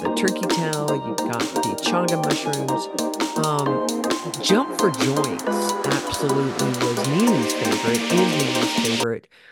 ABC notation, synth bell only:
X:1
M:4/4
L:1/16
Q:"Swing 16ths" 1/4=133
K:Cm
V:1 name="Synth bell"
b2 z2 b z2 b z2 b z2 b z2 | a z g z2 a z b z4 b z b z | c'2 z2 c' z2 c' z2 c' z2 c' z2 | =b z b z2 b z b z4 b z c' z |
b2 z2 b z2 b b2 z2 b z2 b |]